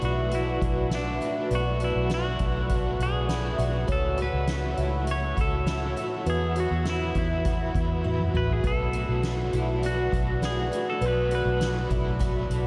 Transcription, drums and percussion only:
0.02 closed hi-hat
0.31 closed hi-hat
0.62 kick, closed hi-hat
0.91 snare, closed hi-hat
1.22 closed hi-hat
1.51 closed hi-hat
1.80 closed hi-hat
2.10 snare, closed hi-hat
2.39 kick, closed hi-hat
2.69 kick, closed hi-hat
3.00 closed hi-hat
3.29 snare, closed hi-hat
3.59 closed hi-hat
3.88 kick, closed hi-hat
4.18 closed hi-hat
4.47 snare, closed hi-hat
4.77 closed hi-hat
5.07 closed hi-hat
5.37 kick, closed hi-hat
5.67 snare, closed hi-hat
5.97 closed hi-hat
6.26 closed hi-hat
6.56 closed hi-hat
6.85 snare, closed hi-hat
7.15 kick, closed hi-hat
7.45 kick, closed hi-hat
7.75 kick, closed hi-hat
8.04 high tom
8.19 mid tom
8.34 mid tom
8.49 floor tom
8.64 kick, closed hi-hat
8.93 closed hi-hat
9.23 snare, closed hi-hat
9.53 closed hi-hat
9.83 closed hi-hat
10.12 kick, closed hi-hat
10.42 snare, closed hi-hat
10.73 closed hi-hat
11.02 closed hi-hat
11.31 closed hi-hat
11.61 snare, closed hi-hat
11.90 kick, closed hi-hat
12.20 kick, closed hi-hat
12.51 closed hi-hat

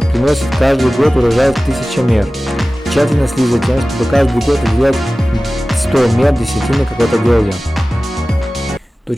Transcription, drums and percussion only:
0.01 kick, closed hi-hat, shaker
0.15 clap, closed hi-hat
0.27 snare, closed hi-hat, open hi-hat, shaker
0.41 closed hi-hat, shaker
0.53 kick, snare, clap, closed hi-hat, shaker
0.67 closed hi-hat
0.79 closed hi-hat, open hi-hat, shaker
0.93 snare, closed hi-hat, shaker
1.05 kick, closed hi-hat, shaker
1.19 snare
1.31 closed hi-hat, open hi-hat, shaker
1.45 closed hi-hat, shaker
1.56 kick, snare, clap, closed hi-hat, shaker
1.70 closed hi-hat
1.83 snare, closed hi-hat, open hi-hat, shaker
1.96 closed hi-hat, shaker
2.08 kick, closed hi-hat, shaker
2.22 closed hi-hat
2.34 closed hi-hat, open hi-hat, shaker
2.48 clap, closed hi-hat, shaker
2.60 kick, snare, clap, closed hi-hat, shaker
2.74 snare, closed hi-hat
2.85 closed hi-hat, open hi-hat, shaker
3.00 closed hi-hat, shaker
3.12 kick, closed hi-hat, shaker
3.38 closed hi-hat, open hi-hat, shaker
3.51 closed hi-hat, shaker
3.63 kick, snare, clap, closed hi-hat, shaker
3.77 kick, snare, closed hi-hat
3.89 closed hi-hat, open hi-hat, shaker
4.03 snare, closed hi-hat, shaker
4.15 kick, closed hi-hat, shaker
4.29 clap, closed hi-hat
4.41 snare, closed hi-hat, open hi-hat, shaker
4.55 closed hi-hat, shaker
4.67 kick, snare, clap, closed hi-hat, shaker
4.81 closed hi-hat
4.93 closed hi-hat, open hi-hat, shaker
5.07 snare, closed hi-hat, shaker
5.19 kick, closed hi-hat, shaker
5.33 snare
5.45 closed hi-hat, open hi-hat, shaker
5.58 closed hi-hat, shaker
5.70 kick, snare, clap, closed hi-hat, shaker
5.84 closed hi-hat
5.96 snare, closed hi-hat, open hi-hat, shaker
6.10 closed hi-hat, shaker
6.22 kick, closed hi-hat, shaker
6.36 closed hi-hat
6.48 closed hi-hat, open hi-hat, shaker
6.62 clap, closed hi-hat, shaker
6.74 kick, snare, clap, closed hi-hat, shaker
6.88 snare, closed hi-hat
7.00 closed hi-hat, open hi-hat, shaker
7.14 closed hi-hat, shaker
7.25 kick, closed hi-hat, shaker
7.39 closed hi-hat
7.51 closed hi-hat, open hi-hat, shaker
7.65 closed hi-hat, shaker
7.77 kick, snare, clap, closed hi-hat, shaker
7.91 kick, closed hi-hat
8.03 closed hi-hat, open hi-hat, shaker
8.17 snare, closed hi-hat, shaker
8.29 kick, closed hi-hat, shaker
8.42 clap, closed hi-hat
8.55 snare, closed hi-hat, open hi-hat, shaker
8.69 closed hi-hat, shaker

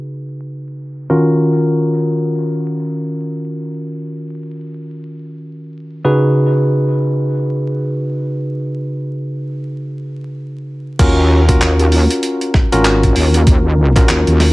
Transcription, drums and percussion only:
10.99 kick, closed hi-hat, crash
11.49 kick, closed hi-hat
11.61 clap, closed hi-hat
11.79 closed hi-hat
11.92 open hi-hat
12.11 closed hi-hat
12.23 closed hi-hat
12.41 closed hi-hat
12.54 kick, snare
12.72 closed hi-hat
12.85 clap, closed hi-hat
13.03 kick, closed hi-hat
13.16 open hi-hat
13.34 closed hi-hat
13.47 kick, closed hi-hat
13.96 kick, clap, closed hi-hat
14.09 clap, closed hi-hat
14.27 closed hi-hat
14.40 snare, open hi-hat

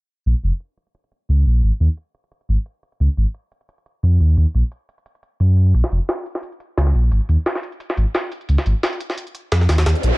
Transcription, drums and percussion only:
0.26 closed hi-hat
0.35 closed hi-hat
0.43 closed hi-hat
0.60 closed hi-hat
0.78 closed hi-hat
0.87 closed hi-hat
0.95 closed hi-hat
1.04 closed hi-hat
1.12 closed hi-hat
1.29 closed hi-hat
1.46 closed hi-hat
1.55 closed hi-hat
1.63 closed hi-hat
1.73 closed hi-hat
1.80 closed hi-hat
1.97 closed hi-hat
2.15 closed hi-hat
2.24 closed hi-hat
2.32 closed hi-hat
2.41 closed hi-hat
2.49 closed hi-hat
2.66 closed hi-hat
2.83 closed hi-hat
2.92 closed hi-hat
3.00 closed hi-hat
3.09 closed hi-hat
3.17 closed hi-hat
3.35 closed hi-hat
3.52 closed hi-hat
3.61 closed hi-hat
3.69 closed hi-hat
3.78 closed hi-hat
3.86 closed hi-hat
4.03 closed hi-hat
4.20 closed hi-hat
4.30 closed hi-hat
4.37 closed hi-hat
4.47 closed hi-hat
4.55 closed hi-hat
4.72 closed hi-hat
4.89 closed hi-hat
4.98 closed hi-hat
5.06 closed hi-hat
5.15 closed hi-hat
5.23 closed hi-hat
5.40 closed hi-hat
5.57 closed hi-hat
5.67 closed hi-hat
5.74 closed hi-hat
5.84 snare, closed hi-hat
5.92 closed hi-hat
6.09 snare, closed hi-hat
6.18 closed hi-hat
6.26 closed hi-hat, open hi-hat
6.35 snare, closed hi-hat
6.43 closed hi-hat
6.52 closed hi-hat
6.60 closed hi-hat
6.77 snare, closed hi-hat
6.87 snare
6.95 closed hi-hat
7.04 closed hi-hat
7.12 closed hi-hat
7.21 closed hi-hat
7.29 closed hi-hat
7.46 snare, closed hi-hat
7.55 snare
7.63 closed hi-hat
7.72 closed hi-hat
7.80 closed hi-hat
7.89 snare, closed hi-hat
7.97 closed hi-hat
8.14 snare, closed hi-hat
8.32 closed hi-hat
8.41 closed hi-hat
8.49 closed hi-hat
8.58 snare, closed hi-hat
8.66 closed hi-hat
8.83 snare, closed hi-hat
8.93 closed hi-hat
9.00 closed hi-hat
9.10 snare, closed hi-hat
9.18 closed hi-hat
9.27 closed hi-hat
9.35 closed hi-hat
9.52 snare, closed hi-hat
9.61 snare
9.69 snare, closed hi-hat
9.78 snare, closed hi-hat
9.86 snare, closed hi-hat
9.95 closed hi-hat
10.03 closed hi-hat

